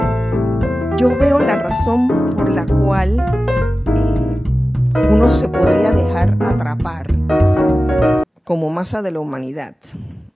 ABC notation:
X:1
M:4/4
L:1/8
Q:"Swing" 1/4=204
K:F
V:1 name="Grand piano"
[Acea]2 z2 c E G [=Bc] | d c e a3 z2 | [K:Bbm] z4 z F A c | B z6 z |
z [^D^A=B^d]2 [^FA]2 [^CFA^c] [DABd]2 | [_CFA_c]2 z6 | z [EGBe]2 [B,EGB]2 [DGBd] [EGBe]2 |]
V:2 name="Grand piano"
z2 [C,G,A,E]3 z3 | z [D,G,B,E] z4 [_D,F,A,_E] z | [K:Bbm] [D,A,CE] z [D,A,CE] z4 z | z2 [A,B,E_F]3 z3 |
z3 [^C,^A,=B,^D] z2 [C,A,B,D]2 | z3 [=D,B,_CA] z4 | z3 [E,B,DG] z4 |]
V:3 name="Upright bass" clef=bass
A,,,4 E,,4 | E,,3 D,, F,,4 | [K:Bbm] B,,,2 C,,2 D,,2 B,,,2 | G,,,2 A,,,2 B,,,2 C,,2 |
=B,,,2 ^C,,2 ^D,,2 ^F,,2 | F,,2 A,,2 B,,2 F,,2 | E,,2 G,, z D,,2 B,,, z |]